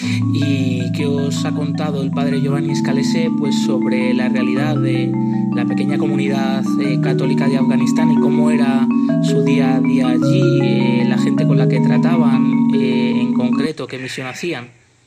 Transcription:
marimba
0.03 A2
0.22 C#4
0.42 E3
0.60 F#3
0.80 E3
0.99 B3
1.18 E3
1.37 C#4
1.56 E3
1.74 F#3
1.93 E3
2.13 B3
2.32 D3
2.50 E4
2.69 A3
2.87 B3
3.07 A3
3.26 D4
3.45 A3
3.64 E4
3.82 A3
4.01 B3
4.19 A3
4.38 D4
4.57 C3
4.76 E4
4.95 G3
5.14 A3
5.33 G3
5.52 D4
5.70 G3
5.89 E4
6.09 G3
6.27 A3
6.47 G3
6.66 D4
6.84 D#3
7.04 F#4
7.23 A#3
7.42 B3
7.61 A#3
7.81 C#4
7.98 A#3
8.17 F#4
8.35 A#3
8.54 B3
8.72 A#3
8.91 C#4
9.09 E3
9.28 G#4
9.46 B3
9.66 C#4
9.85 B3
10.04 D#4
10.22 C#3
10.42 F4
10.61 G#3
10.80 A#3
11.00 G#3
11.19 C#4
11.38 D#3
11.57 G#4
11.76 A#3
11.95 B3
12.14 A#3
12.34 C#4
12.53 A#3
12.73 G#4
12.92 A#3
13.13 B3
13.33 A#3
13.53 C#4

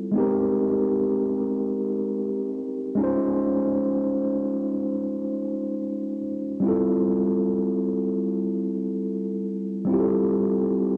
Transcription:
tine electric piano
Already playing: C4 E4 F4 A4
0.12 G#3 B3
0.16 D#4 G4
0.20 C4 A#4
2.95 G#3 C#4
2.99 D#4 F4
3.04 C5
6.60 G3 C4
6.64 E4 F4
6.68 A4
9.85 G3 C4
9.89 E4 F4
9.93 G4
10.00 A4

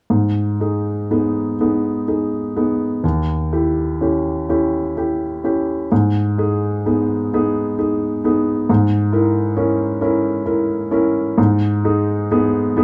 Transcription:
grand piano
0.10 G#2
0.60 D#4 G#4
1.11 B3 D#4 G#4
1.60 B3 D#4 G#4
2.08 D#4 G#4
2.57 B3 D#4 G#4
3.04 D#2
3.53 E4 G4
4.01 C#4 E4 G4
4.49 C#4 E4 G4
4.97 E4 G4
5.44 C#4 E4 G4
5.92 G#2
6.38 D#4 G#4
6.86 B3 D#4 G#4
7.33 B3 D#4 G#4
7.79 D#4 G#4
8.24 B3 D#4 G#4
8.69 G#2
9.13 E4 A#4
9.57 C#4 E4 A#4
10.01 C#4 E4 A#4
10.46 E4 A#4
10.91 C#4 E4 A#4
11.38 G#2
11.85 D#4 G#4
12.31 B3 D#4 G#4
12.77 B3 D#4 G#4

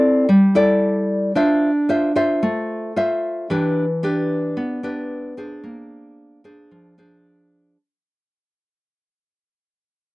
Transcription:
nylon-string guitar
Already playing: C4 E4 A4 D5
0.29 G3
0.55 E4 A4 D5
1.35 D4 F4 C5 E5
1.89 F4 C5 E5
2.16 F4 C5 E5
2.43 A3
2.96 F4 C5 E5
3.50 E3 D4 G4 B4
4.03 D4 G4 B4
4.57 B3
4.83 D4 G4 B4
5.37 D4 G#4 C5
5.64 A#3
6.44 D4 G#4 C5
6.71 F3
6.98 D4 G#4 C5

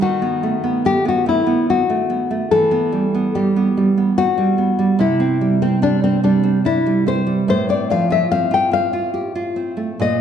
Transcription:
nylon-string guitar
0.01 D#3 F#4
0.22 B3
0.43 A3
0.64 B3
0.85 A3 G4
1.05 B3 F#4
1.26 A3 E4
1.47 B3
1.70 C4 F#4
1.90 A3
2.10 B3
2.31 A3
2.51 E3 A4
2.71 B3
2.92 G3
3.15 B3
3.35 G3 G4
3.56 B3
3.77 G3
3.97 B3
4.18 C4 F#4
4.38 G3
4.58 B3
4.79 G3
4.99 C3 E4
5.20 C4
5.41 G3
5.62 C4
5.82 G3 D4
6.04 C4
6.24 G3 D4
6.43 C4
6.65 D4 E4
6.86 G3
7.07 C4 C5
7.27 G3
7.48 A2 C5
7.69 C4 D5
7.90 F3 F5
8.10 F4 E5
8.32 C4 F5
8.51 F4 G5
8.71 C4 F5
8.93 F4
9.14 G4
9.35 F4
9.56 C4
9.77 A3
10.00 A#2 D#5

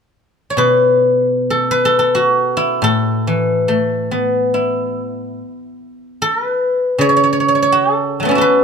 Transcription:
guzheng
0.50 C#5
0.57 B2 B4
1.50 A4
1.71 B4
1.85 A4
1.99 A4
2.15 F#4
2.57 E4
2.82 A2 A4
3.27 E3
3.68 A3
4.11 B3
4.54 E4
6.22 A4
6.45 B4
6.98 C#3 C#5
7.09 C#5
7.17 C#5
7.24 C#5
7.33 C#5
7.40 C#5
7.48 C#5
7.55 C#5
7.62 C#5
7.72 F#4
7.93 A4
8.20 F#3 A3
8.25 B3 C#4
8.31 E4
8.35 F#4 A4
8.41 B4

